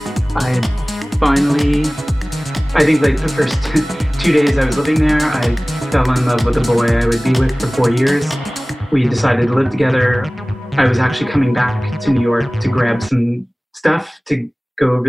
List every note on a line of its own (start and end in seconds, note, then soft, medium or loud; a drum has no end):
0.00 1.08 G#2 medium
0.00 1.08 G#3 medium
0.00 1.08 B4 medium
0.05 0.11 G#3 medium
0.05 0.14 G#3 medium
0.05 0.14 B3 medium
0.05 0.14 D#4 medium
0.05 0.14 F#4 loud
0.05 shaker soft
0.16 0.42 G#2 medium
0.16 kick loud
0.16 closed hi-hat medium
0.16 shaker soft
0.30 closed hi-hat medium
0.30 high conga medium
0.30 shaker soft
0.40 0.48 D#3 medium
0.40 open hi-hat loud
0.40 shaker medium
0.54 0.59 F#3 medium
0.54 closed hi-hat soft
0.54 shaker soft
0.64 0.79 G#3 medium
0.64 kick loud
0.64 clap loud
0.64 closed hi-hat medium
0.64 high conga medium
0.64 shaker soft
0.78 0.83 C#3 loud
0.78 closed hi-hat soft
0.78 shaker soft
0.88 1.03 G#3 loud
0.88 open hi-hat loud
0.88 shaker medium
1.02 1.07 B3 medium
1.02 finger snap medium
1.02 high conga medium
1.02 shaker soft
1.12 8.76 C#3 medium
1.12 1.17 C#3 medium
1.12 8.76 B3 medium
1.12 8.76 E5 medium
1.12 kick loud
1.12 closed hi-hat medium
1.12 high conga medium
1.12 shaker soft
1.26 closed hi-hat medium
1.26 shaker soft
1.36 1.44 F#3 loud
1.36 open hi-hat loud
1.36 shaker medium
1.49 1.58 D#3 loud
1.49 1.58 C#4 medium
1.49 1.58 E4 medium
1.49 1.58 G#4 medium
1.49 1.58 B4 medium
1.49 high conga medium
1.49 shaker soft
1.60 1.71 C#3 medium
1.60 kick loud
1.60 clap loud
1.60 closed hi-hat medium
1.60 shaker soft
1.73 1.77 G#3 loud
1.73 finger snap medium
1.73 closed hi-hat medium
1.73 shaker soft
1.84 1.92 C#4 medium
1.84 open hi-hat loud
1.84 high conga medium
1.84 shaker medium
1.98 2.01 C#3 medium
1.98 2.06 C#4 medium
1.98 2.06 E4 medium
1.98 2.06 G#4 medium
1.98 2.06 B4 medium
1.98 shaker soft
2.08 kick loud
2.08 closed hi-hat medium
2.08 shaker soft
2.21 2.27 F#3 loud
2.21 finger snap medium
2.21 closed hi-hat medium
2.21 high conga medium
2.21 shaker soft
2.32 2.43 D#3 loud
2.32 open hi-hat loud
2.32 shaker medium
2.45 2.54 C#3 medium
2.45 closed hi-hat soft
2.45 shaker soft
2.56 2.60 G#3 loud
2.56 kick loud
2.56 clap loud
2.56 closed hi-hat medium
2.56 high conga medium
2.56 shaker soft
2.69 2.75 C#4 medium
2.69 closed hi-hat medium
2.69 shaker soft
2.80 2.85 C#3 medium
2.80 open hi-hat loud
2.80 shaker medium
2.93 high conga medium
2.93 shaker soft
3.04 3.11 F#3 loud
3.04 kick loud
3.04 closed hi-hat medium
3.04 shaker soft
3.17 3.26 D#3 loud
3.17 closed hi-hat medium
3.17 shaker soft
3.28 3.39 C#3 medium
3.28 open hi-hat loud
3.28 high conga medium
3.28 shaker medium
3.41 3.45 G#3 loud
3.41 3.50 C#4 medium
3.41 3.50 E4 medium
3.41 3.50 G#4 medium
3.41 3.50 B4 medium
3.41 shaker soft
3.52 3.59 C#4 medium
3.52 kick loud
3.52 clap loud
3.52 closed hi-hat medium
3.52 shaker soft
3.65 3.69 C#3 medium
3.65 finger snap medium
3.65 closed hi-hat medium
3.65 high conga medium
3.65 shaker soft
3.76 open hi-hat loud
3.76 shaker medium
3.89 3.95 F#3 loud
3.89 3.98 C#4 loud
3.89 3.98 E4 medium
3.89 3.98 G#4 medium
3.89 3.98 B4 loud
3.89 shaker soft
4.00 4.11 D#3 loud
4.00 kick loud
4.00 closed hi-hat medium
4.00 high conga medium
4.00 shaker soft
4.13 4.22 C#3 medium
4.13 closed hi-hat medium
4.13 shaker soft
4.24 4.28 G#3 loud
4.24 open hi-hat loud
4.24 shaker medium
4.37 4.43 C#4 medium
4.37 closed hi-hat soft
4.37 high conga medium
4.37 shaker soft
4.48 4.53 C#3 medium
4.48 kick loud
4.48 clap loud
4.48 closed hi-hat medium
4.48 shaker soft
4.61 closed hi-hat medium
4.61 shaker soft
4.72 4.79 F#3 loud
4.72 open hi-hat loud
4.72 high conga medium
4.72 shaker medium
4.85 4.94 D#3 loud
4.85 finger snap medium
4.85 shaker soft
4.96 5.07 C#3 medium
4.96 kick loud
4.96 closed hi-hat medium
4.96 shaker soft
5.09 5.13 G#3 loud
5.09 closed hi-hat medium
5.09 high conga medium
5.09 shaker soft
5.20 5.27 C#4 medium
5.20 open hi-hat loud
5.20 shaker medium
5.33 5.37 C#3 medium
5.33 5.42 C#4 medium
5.33 5.42 E4 medium
5.33 5.42 G#4 medium
5.33 5.42 B4 medium
5.33 shaker soft
5.44 kick loud
5.44 clap loud
5.44 closed hi-hat medium
5.44 high conga medium
5.44 shaker soft
5.57 5.63 F#3 loud
5.57 finger snap medium
5.57 closed hi-hat medium
5.57 shaker soft
5.68 5.79 D#3 loud
5.68 open hi-hat loud
5.68 shaker medium
5.81 5.90 C#3 medium
5.81 5.90 C#4 medium
5.81 5.90 E4 medium
5.81 5.90 G#4 medium
5.81 5.90 B4 medium
5.81 high conga medium
5.81 shaker soft
5.92 5.96 G#3 loud
5.92 kick loud
5.92 closed hi-hat medium
5.92 shaker soft
6.05 6.11 C#4 medium
6.05 finger snap medium
6.05 closed hi-hat medium
6.05 shaker soft
6.16 6.20 C#3 medium
6.16 open hi-hat loud
6.16 high conga medium
6.16 shaker medium
6.29 closed hi-hat soft
6.29 shaker soft
6.40 6.47 F#3 loud
6.40 kick loud
6.40 clap loud
6.40 closed hi-hat medium
6.40 shaker soft
6.53 6.62 D#3 loud
6.53 closed hi-hat medium
6.53 high conga medium
6.53 shaker soft
6.64 6.75 C#3 medium
6.64 open hi-hat loud
6.64 shaker medium
6.77 6.81 G#3 loud
6.77 shaker soft
6.88 6.95 C#4 medium
6.88 kick loud
6.88 closed hi-hat medium
6.88 high conga medium
6.88 shaker soft
7.01 7.05 C#3 medium
7.01 closed hi-hat medium
7.01 shaker soft
7.12 open hi-hat loud
7.12 shaker medium
7.25 7.31 F#3 loud
7.25 7.34 C#4 medium
7.25 7.34 E4 medium
7.25 7.34 G#4 medium
7.25 7.34 B4 medium
7.25 closed hi-hat soft
7.25 high conga medium
7.25 shaker soft
7.36 7.47 D#3 loud
7.36 kick loud
7.36 clap loud
7.36 closed hi-hat medium
7.36 shaker soft
7.49 7.58 C#3 medium
7.49 finger snap medium
7.49 closed hi-hat medium
7.49 shaker soft
7.60 7.65 G#3 loud
7.60 open hi-hat loud
7.60 high conga medium
7.60 shaker medium
7.73 7.82 C#4 loud
7.73 7.79 C#4 medium
7.73 7.82 E4 medium
7.73 7.82 G#4 medium
7.73 7.82 B4 loud
7.73 shaker soft
7.84 7.89 C#3 medium
7.84 closed hi-hat medium
7.84 shaker soft
7.97 closed hi-hat medium
7.97 high conga medium
7.97 shaker soft
8.08 8.15 F#3 loud
8.08 clap medium
8.08 open hi-hat loud
8.08 shaker medium
8.21 8.30 D#3 loud
8.21 closed hi-hat soft
8.21 shaker soft
8.32 8.43 C#3 medium
8.32 clap loud
8.32 closed hi-hat medium
8.32 high conga medium
8.32 shaker soft
8.45 8.49 G#3 loud
8.45 closed hi-hat medium
8.45 shaker soft
8.56 8.63 C#4 medium
8.56 open hi-hat loud
8.56 shaker medium
8.69 8.73 C#3 medium
8.69 finger snap medium
8.69 closed hi-hat soft
8.69 high conga medium
8.69 shaker soft
8.80 13.09 G#2 medium
8.80 8.85 G#2 medium
8.80 12.60 F#3 medium
8.80 13.09 G#3 medium
8.80 13.09 B4 medium
8.80 crash medium
8.94 shaker soft
9.04 9.11 C#3 loud
9.14 9.26 A2 loud
9.14 9.26 G#3 medium
9.14 9.26 B3 medium
9.14 9.26 D#4 medium
9.14 13.09 F#4 medium
9.14 9.26 F#4 medium
9.14 13.09 D#5 medium
9.28 9.39 G#2 medium
9.41 9.45 D#3 loud
9.41 13.09 B4 medium
9.52 9.59 G#3 medium
9.52 shaker medium
9.65 9.69 G#2 medium
9.65 9.74 G#3 medium
9.65 9.74 B3 medium
9.65 9.74 D#4 medium
9.65 9.74 F#4 medium
9.89 9.95 C#3 loud
10.00 10.11 A2 loud
10.00 shaker medium
10.13 10.22 G#2 medium
10.24 10.28 D#3 loud
10.37 10.43 G#3 medium
10.48 10.52 G#2 medium
10.48 shaker medium
10.62 shaker soft
10.72 10.79 C#3 loud
10.85 10.94 A2 loud
10.96 11.07 G#2 medium
10.96 shaker medium
11.09 11.13 D#3 loud
11.09 11.18 G#3 medium
11.09 11.18 B3 medium
11.09 11.18 D#4 medium
11.09 11.18 F#4 medium
11.20 11.27 G#3 medium
11.33 11.37 G#2 medium
11.44 shaker medium
11.57 11.63 C#3 loud
11.57 11.66 G#3 medium
11.57 11.66 B3 medium
11.57 11.66 D#4 medium
11.57 11.66 F#4 loud
11.68 11.79 A2 loud
11.81 11.90 G#2 medium
11.92 11.96 D#3 loud
11.92 shaker medium
12.05 12.11 G#3 medium
12.16 12.20 G#2 medium
12.30 shaker soft
12.40 12.47 C#3 loud
12.40 shaker medium
12.53 12.62 A2 loud
12.64 12.75 G#2 medium
12.64 13.09 G#3 medium
12.77 12.81 D#3 loud
12.88 12.95 G#3 medium
12.88 shaker medium
13.01 13.05 G#2 medium
13.01 13.09 G#3 medium
13.01 13.09 B3 medium
13.01 13.09 D#4 medium
13.01 13.09 F#4 medium
13.01 shaker soft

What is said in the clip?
I had finally I think like the first two days I was living there, I fell in love with a boy I would be with for four years. We decided to live together. I was actually coming back to New York to grab some stuff to go over